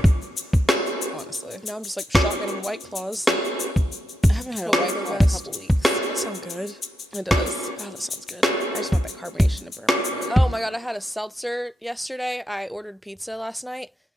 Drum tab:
SH |xxxxxxxxxxxxxxxx|xxxxxxxxxxxxxxxx|xxxxxxxxxxxxxxxx|xxxxxxxxxxxxxxxx|
SD |----o--------o--|----o--------o--|----o--------o--|----o--------o--|
BD |o--o---------o--|-------o--o-----|o--o---------o--|-------o--o-----|

SH |----------------|
SD |----------------|
BD |o---------------|